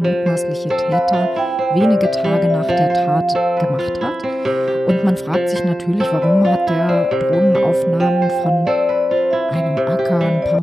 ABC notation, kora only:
X:1
M:12/8
L:1/8
Q:3/8=91
K:Flyd
V:1 name="Kora"
z c2 A B2 E C2 G3 | z c2 A B2 E C2 G3 | z c2 A B2 E C2 G3 | z c2 A B2 E C2 G3 |]
V:2 name="Kora" clef=bass
F,2 z C2 F z2 C,2 G,2 | F,2 z C2 F z2 C,2 G,2 | F,2 z C2 F z2 C,2 G,2 | F,2 z C2 F z2 C,2 G,2 |]